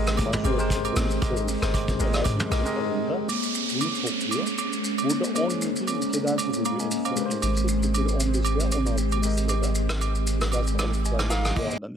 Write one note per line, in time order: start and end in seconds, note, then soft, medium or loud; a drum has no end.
0.00 0.38 G#1 loud
0.00 0.44 G#3 loud
0.00 3.25 G#3 medium
0.00 3.25 C4 medium
0.00 0.45 G4 medium
0.00 3.25 G4 medium
0.00 0.46 A#4 medium
0.00 0.46 C5 loud
0.00 1.24 D#5 loud
0.07 cross-stick medium
0.07 shaker medium
0.17 kick loud
0.17 hi-hat pedal medium
0.17 high agogo medium
0.17 shaker medium
0.33 mid tom loud
0.33 shaker medium
0.44 0.89 G1 medium
0.44 0.56 G#3 medium
0.44 0.56 G4 medium
0.44 0.56 A#4 medium
0.44 0.57 C5 loud
0.44 open hi-hat medium
0.44 high agogo medium
0.44 shaker loud
0.58 1.10 G#3 medium
0.58 1.11 G4 medium
0.58 1.11 A#4 medium
0.58 1.11 C5 loud
0.58 shaker medium
0.70 kick medium
0.70 hi-hat pedal medium
0.70 shaker medium
0.85 high agogo medium
0.85 shaker soft
0.96 1.19 G#1 loud
0.96 cross-stick loud
0.96 open hi-hat medium
0.96 shaker loud
1.11 shaker medium
1.22 1.57 G#1 loud
1.22 1.53 G#3 medium
1.22 1.54 G4 medium
1.22 1.54 A#4 medium
1.22 1.55 D#5 loud
1.22 kick loud
1.22 hi-hat pedal medium
1.22 high agogo medium
1.22 shaker medium
1.37 shaker medium
1.48 open hi-hat medium
1.48 shaker loud
1.62 1.95 G1 medium
1.62 1.92 G#3 medium
1.62 1.93 G4 medium
1.62 1.93 A#4 medium
1.62 1.93 C5 loud
1.62 cross-stick loud
1.62 shaker medium
1.74 kick loud
1.74 hi-hat pedal medium
1.74 high agogo medium
1.74 shaker medium
1.88 kick medium
1.88 shaker soft
1.99 2.22 G#1 loud
1.99 2.42 G#3 medium
1.99 2.42 G4 medium
1.99 2.42 A#4 medium
1.99 2.43 D#5 loud
1.99 open hi-hat medium
1.99 shaker medium
2.14 cross-stick medium
2.14 shaker medium
2.24 2.38 G#2 loud
2.24 kick loud
2.24 hi-hat pedal medium
2.24 high agogo medium
2.24 shaker medium
2.40 mid tom loud
2.40 shaker medium
2.51 2.64 A#1 medium
2.51 2.62 G#3 medium
2.51 2.63 G4 medium
2.51 2.63 A#4 medium
2.51 2.64 D#5 loud
2.51 cross-stick loud
2.51 open hi-hat medium
2.51 high agogo medium
2.51 shaker loud
2.65 3.17 G#3 loud
2.65 3.17 G4 medium
2.65 3.18 A#4 medium
2.65 3.18 D#5 loud
2.65 shaker medium
3.28 11.53 G#3 medium
3.28 5.31 A#3 medium
3.28 7.13 A#3 medium
3.28 7.13 C#4 medium
3.28 5.32 G#4 medium
3.28 downlifter medium
3.28 high agogo medium
3.28 shaker medium
3.32 5.33 C#5 medium
3.43 shaker medium
3.55 shaker medium
3.69 shaker soft
3.81 high agogo medium
3.81 shaker medium
3.95 shaker soft
4.06 shaker medium
4.20 shaker soft
4.31 high agogo medium
4.31 shaker medium
4.46 shaker medium
4.58 high agogo medium
4.58 shaker medium
4.73 shaker soft
4.84 shaker medium
4.98 high agogo medium
4.98 shaker soft
5.10 shaker medium
5.24 shaker medium
5.34 7.12 A#3 medium
5.34 7.13 G#4 medium
5.34 6.63 C5 medium
5.34 high agogo medium
5.34 shaker medium
5.39 6.64 C#5 medium
5.50 shaker soft
5.62 shaker medium
5.76 shaker soft
5.87 high agogo medium
5.87 shaker medium
6.02 shaker soft
6.13 shaker medium
6.27 shaker soft
6.38 high agogo medium
6.38 shaker medium
6.53 shaker medium
6.65 6.79 F5 soft
6.65 6.79 A#5 medium
6.65 high agogo medium
6.65 shaker medium
6.79 7.04 D#5 medium
6.79 7.04 G#5 medium
6.79 shaker soft
6.91 shaker medium
7.05 7.25 C5 medium
7.05 7.30 F5 medium
7.05 high agogo medium
7.05 shaker soft
7.16 9.19 G#3 medium
7.16 11.53 C4 medium
7.16 9.20 G4 medium
7.16 11.52 G4 medium
7.16 9.20 A#4 medium
7.16 shaker medium
7.20 7.25 B4 medium
7.26 9.24 C5 medium
7.31 shaker medium
7.42 11.52 G#1 medium
7.42 high agogo medium
7.42 shaker medium
7.57 shaker medium
7.68 shaker medium
7.83 shaker soft
7.94 high agogo medium
7.94 shaker medium
8.08 shaker soft
8.20 shaker medium
8.34 shaker soft
8.45 high agogo medium
8.45 shaker medium
8.60 shaker medium
8.72 high agogo medium
8.72 shaker medium
8.86 shaker soft
8.98 shaker medium
9.12 high agogo medium
9.12 shaker soft
9.22 11.26 G#3 medium
9.22 11.27 G4 medium
9.22 11.27 A#4 medium
9.22 shaker loud
9.26 11.03 D#5 medium
9.37 shaker medium
9.49 high agogo medium
9.49 shaker medium
9.63 shaker medium
9.75 shaker medium
9.89 cross-stick medium
9.89 shaker soft
10.01 high agogo medium
10.01 shaker medium
10.15 shaker soft
10.27 shaker medium
10.41 cross-stick medium
10.41 shaker soft
10.52 high agogo medium
10.52 shaker medium
10.67 shaker medium
10.79 cross-stick loud
10.79 high agogo medium
10.79 shaker medium
10.93 shaker soft
11.05 11.30 D#5 medium
11.05 11.30 G#5 medium
11.05 shaker medium
11.19 cross-stick medium
11.19 high agogo medium
11.19 shaker soft
11.30 11.57 F5 loud
11.30 11.44 A#5 medium
11.30 cross-stick loud
11.30 shaker loud
11.45 11.70 D#5 soft
11.45 11.70 G#5 medium
11.45 cross-stick loud
11.45 shaker medium
11.56 11.78 A#2 medium
11.56 11.78 G#3 medium
11.56 11.78 A#3 medium
11.56 11.78 C#4 medium
11.56 11.78 G#4 medium
11.56 11.78 A#4 medium
11.56 11.78 C5 medium
11.56 11.78 C#5 medium
11.56 11.78 D#5 loud
11.56 kick loud
11.56 crash medium
11.56 high agogo medium
11.71 shaker medium